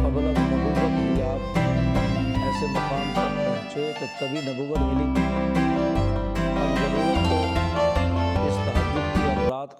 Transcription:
Already playing: C2 C3
0.16 D4
0.35 E3 G3 C4 E4 C5 G5
0.55 F#4
0.75 E3 G3 C4 E4 G4 C5 G5
0.96 A4
1.15 G1 G2 B4
1.35 C5
1.54 B1 E3 G3 C4 E4 C5 D5 G5
1.76 E5
1.94 A1 E3 G3 C4 E4 C5 E5 G5
2.14 C4 E4 F5
2.34 G1 G2 B5
2.55 A5
2.74 D3 G3 B3 D4 G4 D5 G5
2.94 B3 G4 F5
3.15 D3 G3 B3 D4 G4 D5 G5
3.35 D5
3.55 E5
3.74 F5
3.96 A5
4.15 F5
4.35 E5
4.75 C2 C3 G3
4.96 E4
5.15 E3 G3 C4 E4 C5 G5
5.36 E4
5.55 E3 G3 C4 E4 G4 C5 G5
5.76 G3 D5
5.95 G1 G2 C4 E5
6.16 G3
6.35 E3 G3 C4 E4 C5 G5
6.56 G3 D#5
6.75 E3 G3 C4 E4 C5 E5 G5
6.96 E4 G5
7.15 F2 G3 F5
7.24 A3
7.30 G5
7.37 C4
7.43 F5
7.55 E2 C4 F4 C5 E5 A5
7.75 A3 D5
7.95 F2 C4 F4 C5 A5
8.15 A3 A4
8.35 G2 G3 B4
8.56 A4
8.75 E2 D3 G3 B3 G4 D5 G5
8.96 D4 F4
9.15 D2 D3 G3 B3 G4 D5 G5
9.36 G3 B4

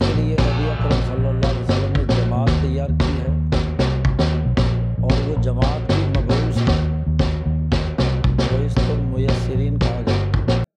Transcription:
Already playing: G1
0.01 snare
0.14 A#1
0.38 A#1, kick, snare, crash
0.79 A#1
0.91 kick, snare
1.17 A#1
1.43 kick, snare
1.68 G1, snare
1.95 kick
2.09 A#1, snare
2.35 A#2
2.46 D#2, kick, snare
2.88 D#2
3.00 kick, snare
3.27 D#2
3.52 kick, snare
3.78 C2, snare
4.05 kick
4.19 D#2, snare
4.45 B1
4.57 A#1, kick, snare
4.98 A#1
5.10 kick, snare
5.36 A#1
5.62 kick, snare
5.89 G1, snare
6.15 kick
6.29 A#1, snare
6.55 A#2, snare
6.67 D#2, kick, snare
7.06 D#2
7.19 kick, snare
7.46 D#2
7.72 kick, snare
7.98 C2, snare
8.24 C2, kick
8.38 snare
8.50 A#1
8.76 A#1, kick, snare
9.16 A#1
9.28 kick, snare
9.55 A#1
9.81 kick, snare
10.07 G1, snare
10.34 kick
10.48 A#1, snare

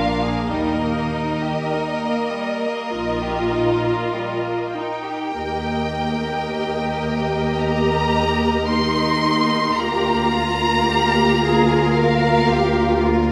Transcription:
Already playing: A#1 A#2 A#3 D4 F4 A#4 F5
0.24 G#4
0.47 D#2 D#3 G3 D#4 D#5
0.82 A#3
1.12 D#4
1.43 G4
1.71 A#3 D#4
2.02 A#3
2.31 G3
2.64 A#3
2.92 A#1 A#2 D#4 F4
3.25 G4
3.54 D#4
3.84 A#3
4.16 G3
4.46 A#3
4.76 D#4 G5
5.06 G4
5.36 D#2 A#3 G4 A#4 D#5
7.59 G4 A#5
8.69 D#4 C6
9.79 D2 A#3 F4 G4 A#4 F5 A#5
10.35 F4
10.89 G4
11.45 G#4
11.97 A#4 F5
12.51 G4
13.05 F4

